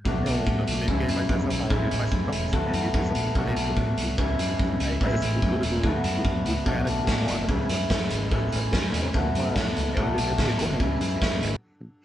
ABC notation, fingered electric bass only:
X:1
M:4/4
L:1/8
Q:1/4=145
K:Bdor
V:1 name="Fingered electric bass" clef=bass
B,,, B,,, A,, B,,, C,, F,, F,, B,,, | A,,, A,,, F,, E,,, D,, F,, F,, _B,,, | B,,, B,,, A,, =C,, ^C,, F,, F,, C,, | A,,, A,,, F,, E,,, D,, F,, F,, C,, |
B,,, B,,, A,, F,,, C,, F,, F,, G,,, | A,,, A,,, F,, E,, D,, F,, F,, C,, | B,,, B,,, A,, F,,, C,, F,, F,, G,,, |]